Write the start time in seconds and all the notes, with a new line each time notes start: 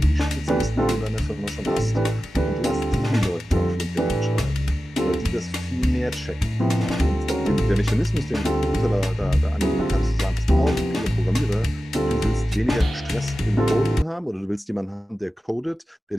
0.02 D2, ride
0.19 snare
0.31 hi-hat pedal, ride
0.48 E3 A3 D4 G4 B4, ride
0.60 A1, ride
0.77 D3 G3 C4 F4 A4
0.89 cross-stick, hi-hat pedal, ride
1.06 ride
1.18 D2, ride
1.47 hi-hat pedal, ride
1.65 D3 G3 C4 F4 A4, muted upright bass stroke, ride
1.76 A1, ride
1.95 E3 A3 D4 G4 B4
2.05 cross-stick, hi-hat pedal, ride
2.23 muted upright bass stroke, ride
2.35 D2 E3 A3 D4 G4 B4, ride
2.64 D3 G3 C4 F4 A4, hi-hat pedal, ride
2.82 ride
2.92 A2, ride
3.03 snare
3.13 snare
3.21 E2, cross-stick, hi-hat pedal, ride
3.40 ride
3.50 F2 D3 G3 C4 F4 A4, ride
3.80 hi-hat pedal, ride
3.97 E3 A3 D4 G4 B4, ride
4.09 A2, ride
4.38 C#2, cross-stick, hi-hat pedal, ride
4.56 ride
4.68 D2, ride
4.96 D3 G3 C4 F4 A4, hi-hat pedal, ride
5.14 ride
5.25 F2, ride
5.54 cross-stick, hi-hat pedal, ride
5.82 D2, ride
6.12 hi-hat pedal, ride
6.41 A2, ride
6.59 C3 F3 B3 E4 G4
6.70 cross-stick, hi-hat pedal, ride
6.80 snare
6.88 muted upright bass stroke, snare, ride
6.99 D2 D3 G3 C4 F4 A4, ride
7.28 D#3 G#3 C#4 F#4 A#4, hi-hat pedal, ride
7.45 C#2 D3 G3 C4 F4 A4, ride
7.58 A1, ride
7.76 ride
7.87 cross-stick, hi-hat pedal, ride
8.05 ride
8.16 D2, ride
8.34 snare
8.44 D3 G3 C4 F4 A4, hi-hat pedal, ride
8.63 ride
8.74 A1, ride
9.03 cross-stick, hi-hat pedal, ride
9.20 C#2
9.32 D2, ride
9.61 C#3 F#3 B3 E4 G#4, hi-hat pedal, ride
9.78 D3 G3 C4 F4 A4, muted upright bass stroke
9.89 A1, ride
10.19 cross-stick, hi-hat pedal, ride
10.37 ride
10.48 D2 C3 F3 B3 E4 G4, ride
10.66 snare
10.77 D#2, hi-hat pedal, ride
10.95 snare, ride
11.06 A1, ride
11.35 cross-stick, hi-hat pedal, ride
11.52 ride
11.63 D2, ride
11.93 D3 G3 C4 F4 A4, hi-hat pedal, ride
12.11 ride
12.22 A1, ride
12.51 hi-hat pedal
12.69 C2, snare
12.80 D2, kick, crash
13.09 C#2, hi-hat pedal, ride
13.28 ride
13.39 A1, ride
13.57 D3 G3 C4 F4 A4
13.68 cross-stick, hi-hat pedal, ride
13.85 ride
13.97 D2, ride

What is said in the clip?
dir die Spezialisten, die du in deiner Firma schon hast und lass die die Leute auf LinkedIn anschreiben, weil die das viel mehr checken. Und die, der Mechanismus, den Recruiter da, da, da angehen kann, ist zu sagen, pass mal auf, lieber Programmierer, du willst weniger Stress im Coden haben oder du willst jemanden haben, der codet, der